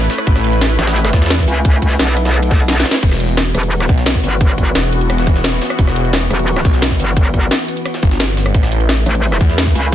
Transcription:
Already playing: A3 E4 B4
0.10 snare, open hi-hat, ride, cabasa
0.18 cross-stick, ride
0.27 A1, kick, closed hi-hat, ride
0.36 cross-stick, snare, cabasa
0.44 closed hi-hat, ride, cabasa
0.53 closed hi-hat
0.61 snare, closed hi-hat, ride
0.79 A1, cross-stick, snare, closed hi-hat, ride, cabasa
0.87 snare, closed hi-hat, ride
0.96 snare, closed hi-hat, ride
1.05 cross-stick, snare, closed hi-hat, ride
1.13 E2, kick, snare, closed hi-hat, ride, cabasa
1.22 snare, closed hi-hat, ride, cabasa
1.26 snare, ride
1.30 snare, closed hi-hat, ride
1.39 kick, snare
1.48 C#2, open hi-hat, ride, cabasa
1.65 kick, closed hi-hat, ride
1.74 cross-stick, cabasa
1.82 kick, closed hi-hat, ride, cabasa
1.91 snare, closed hi-hat, cabasa
1.99 B1, snare, closed hi-hat, ride
2.08 ride
2.17 cross-stick, closed hi-hat, ride, cabasa
2.25 snare, closed hi-hat
2.34 cross-stick, closed hi-hat, ride
2.42 closed hi-hat, ride
2.51 kick, snare, closed hi-hat, cabasa
2.60 closed hi-hat, ride, cabasa
2.68 snare, closed hi-hat, ride
2.77 snare
2.80 snare
2.86 snare, open hi-hat, ride, cabasa
2.91 snare
2.94 snare, ride
3.03 E1 E3 B3 F#4, kick, closed hi-hat, crash, ride
3.11 cross-stick, snare, cabasa
3.20 closed hi-hat, ride, cabasa
3.29 closed hi-hat
3.37 snare, closed hi-hat, ride
3.55 E1, cross-stick, closed hi-hat, ride, cabasa
3.63 closed hi-hat
3.72 closed hi-hat, ride
3.80 cross-stick, snare, closed hi-hat
3.89 B1, kick, closed hi-hat, open hi-hat, cabasa
3.98 snare, closed hi-hat, cabasa
4.06 snare, closed hi-hat, ride
4.15 kick, snare
4.24 G1, open hi-hat, ride, cabasa
4.41 kick, closed hi-hat, ride
4.49 cross-stick, cabasa
4.58 kick, closed hi-hat, ride, cabasa
4.67 closed hi-hat, cabasa
4.75 E1, snare, closed hi-hat, ride
4.92 closed hi-hat, ride, cabasa
5.01 closed hi-hat
5.10 cross-stick, closed hi-hat, ride
5.18 snare, closed hi-hat
5.27 kick, closed hi-hat, ride, cabasa
5.36 snare, closed hi-hat, cabasa
5.44 snare, closed hi-hat, ride
5.62 snare, open hi-hat, ride, cabasa
5.70 cross-stick, ride
5.79 E1, kick, closed hi-hat, ride
5.87 cross-stick, snare, cabasa
5.96 closed hi-hat, ride, cabasa
6.05 closed hi-hat
6.13 snare, closed hi-hat, ride
6.30 E1, cross-stick, closed hi-hat, ride, cabasa
6.39 closed hi-hat
6.48 closed hi-hat, ride
6.56 cross-stick, snare, closed hi-hat
6.65 B1, kick, closed hi-hat, open hi-hat, cabasa
6.74 snare, closed hi-hat, cabasa
6.82 snare, closed hi-hat, ride
6.91 kick, snare
6.99 G1, open hi-hat, ride, cabasa
7.17 kick, closed hi-hat, ride
7.25 cross-stick, cabasa
7.34 kick, closed hi-hat, ride, cabasa
7.42 closed hi-hat, cabasa
7.51 snare, closed hi-hat, ride
7.68 closed hi-hat, ride, cabasa
7.77 closed hi-hat
7.86 cross-stick, closed hi-hat, ride
7.94 snare, closed hi-hat
8.03 G1, kick, closed hi-hat, ride, cabasa
8.11 snare, closed hi-hat, cabasa
8.20 snare, closed hi-hat, ride
8.37 snare, open hi-hat, ride, cabasa
8.46 cross-stick, ride
8.54 A1 A3 E4 B4, kick, closed hi-hat, ride
8.63 cross-stick, snare, cabasa
8.72 closed hi-hat, ride, cabasa
8.80 closed hi-hat
8.89 snare, closed hi-hat, ride
9.06 A1, cross-stick, closed hi-hat, ride, cabasa
9.15 closed hi-hat
9.23 closed hi-hat, ride
9.32 cross-stick, snare, closed hi-hat
9.41 E2, kick, closed hi-hat, open hi-hat, cabasa
9.49 snare, closed hi-hat, cabasa
9.58 snare, closed hi-hat, ride
9.67 kick, snare
9.75 C#2, open hi-hat, ride, cabasa

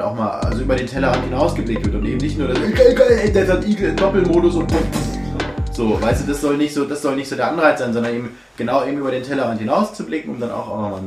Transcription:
0.42 G1, kick, closed hi-hat
0.52 cross-stick, open hi-hat
0.78 closed hi-hat
0.87 open hi-hat
0.96 F1
1.05 F4
1.14 snare, closed hi-hat
1.23 cross-stick
1.40 G1, closed hi-hat
1.49 closed hi-hat
1.67 open hi-hat
1.76 cross-stick
1.84 kick, closed hi-hat
2.02 D4
2.20 closed hi-hat
2.29 open hi-hat
2.38 F1
2.47 F4
2.55 D1, snare, closed hi-hat
2.65 cross-stick
2.73 kick
2.82 closed hi-hat
2.91 closed hi-hat
3.09 kick
3.18 cross-stick, open hi-hat
3.26 G1 D4 A#4 G5, kick, closed hi-hat
3.36 cross-stick, open hi-hat
3.62 closed hi-hat
3.71 open hi-hat
3.80 F1
3.98 snare, closed hi-hat
4.07 cross-stick
4.25 G1, closed hi-hat
4.33 closed hi-hat
4.51 open hi-hat
4.61 cross-stick
4.69 kick, closed hi-hat
4.78 cross-stick
5.04 closed hi-hat
5.14 open hi-hat
5.23 F1
5.40 D1, snare, closed hi-hat
5.49 cross-stick
5.58 kick
5.67 closed hi-hat
5.75 closed hi-hat
5.93 kick
6.02 cross-stick, open hi-hat
6.11 G1 D4 A#4 G5, kick

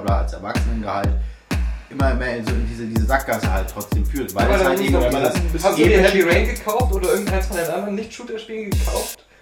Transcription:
0.08 kick
0.55 kick, snare, clap
1.04 kick
1.51 kick, snare, clap
2.00 kick
2.47 kick, snare, clap
2.96 kick, shaker
3.09 shaker
3.20 shaker
3.33 shaker
3.43 kick, snare, clap, shaker
3.57 shaker
3.68 shaker
3.81 shaker
3.92 kick, shaker
4.05 shaker
4.16 shaker
4.29 shaker
4.39 kick, snare, clap, shaker
4.53 shaker
4.64 shaker
4.77 shaker
4.88 kick, closed hi-hat, shaker
5.01 shaker
5.12 closed hi-hat, shaker
5.25 shaker
5.35 kick, snare, clap, closed hi-hat, shaker
5.49 shaker
5.60 closed hi-hat, shaker
5.73 shaker
5.84 kick, closed hi-hat, shaker
5.97 shaker
6.08 closed hi-hat, shaker
6.21 shaker
6.31 kick, snare, clap, closed hi-hat, shaker
6.45 shaker
6.56 closed hi-hat, shaker
6.69 shaker
6.80 kick, closed hi-hat, shaker
6.93 shaker
7.04 open hi-hat, shaker
7.16 shaker
7.27 kick, snare, clap, closed hi-hat, shaker
7.41 shaker
7.52 open hi-hat, shaker
7.65 shaker
8.72 kick, closed hi-hat, crash, tambourine, shaker
8.85 shaker
8.96 open hi-hat, tambourine, shaker
9.09 shaker

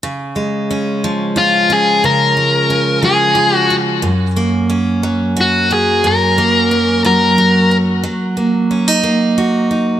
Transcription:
0.03 C#3
0.36 G#3
0.71 C#4
1.04 F3
1.36 F4
1.70 C#4 G#4
2.04 C#3 A#4
2.37 G#3
2.70 C#4
3.03 F3 G#4
3.35 F4
3.57 F#4
3.70 C#4
4.02 F#2
4.36 A#3
4.70 C#4
5.03 F#3
5.37 F#4
5.41 F#4
5.71 C#4 G#4
6.04 F#2 A#4
6.38 A#3
6.71 C#4
7.05 F#3 A#4
7.38 F#4
7.71 C#4
8.04 F#3
8.37 A#3
8.71 C#4
8.88 D#4
9.03 A#3
9.38 F#4
9.71 D#4

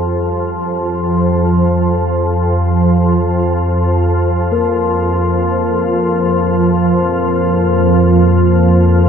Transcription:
Already playing: F2 F3 G3 F4 G4 C5 G5
4.52 F3 A#3 A#4
5.41 A#3

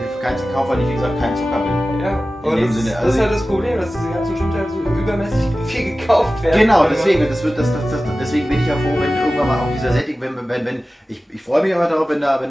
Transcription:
Already playing: C4 C5
0.28 F#2 D4 B4
0.74 B1 B3 D4 A4
0.97 G4
1.19 D2 B3 G4
1.43 B4
1.66 B1 G4
1.89 D4
2.11 D2 G4
2.57 B1 D4
3.03 A1 C4 E4
3.26 A4
3.49 E2 C4
3.94 A1 G4
4.18 E4
4.39 E2 G4
4.85 A1 D4
5.31 A1 C4
5.54 A4
5.77 E2 C4
6.22 A1 G4
6.45 E4
6.68 E2 G4
6.91 C5
7.14 A1 D4
7.59 B1 D3 A3 B3 F#4 D5
7.82 F#4
8.05 F#2 A3 F#5
8.51 B1 F#4 F#5
8.73 D4
8.85 G5
8.96 F#2 F#4 F#5
9.42 B1 B3 F#5
9.78 E5
9.87 B1 B3 D5

